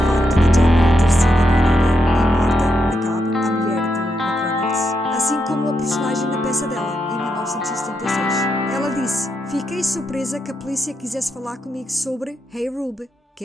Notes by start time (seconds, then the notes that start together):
Already playing: C1 C3 G3 A3
0.36 E1 E2
0.79 G3
1.21 B3
1.64 G3
2.07 E3
2.49 G3
2.92 A2
3.35 C4
3.77 E4
4.20 C4
4.63 A3
5.05 C4
5.48 D2
5.91 F3
6.34 A3
6.77 F3
7.19 D3
7.61 F3
8.03 C2 G2 C3 G3 A3
8.07 E4